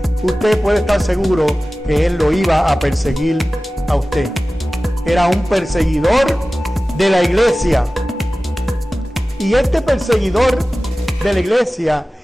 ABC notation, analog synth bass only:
X:1
M:4/4
L:1/16
Q:"Swing 16ths" 1/4=125
K:Bm
V:1 name="Analog synth bass" clef=bass
B,,, z B,,, z2 B,,, D,, B,,,2 z6 F,,, | B,,, z B,,, z2 B,,, D,, B,,,2 z6 F,,, | B,,, z B,,, z2 B,,, D,, B,,,2 z6 F,,, | B,,, z B,,, z2 B,,, D,, B,,,2 z6 F,,, |
B,,, z B,,, z2 B,,, D,, B,,,2 z6 F,,, | B,,, z B,,, z2 B,,, D,, B,,,2 B,,, B,,, B,,, z2 D,, z |]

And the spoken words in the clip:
usted puede estar seguro que él lo iba a perseguir a usted. Era un perseguidor de la iglesia. Y este perseguidor de la iglesia,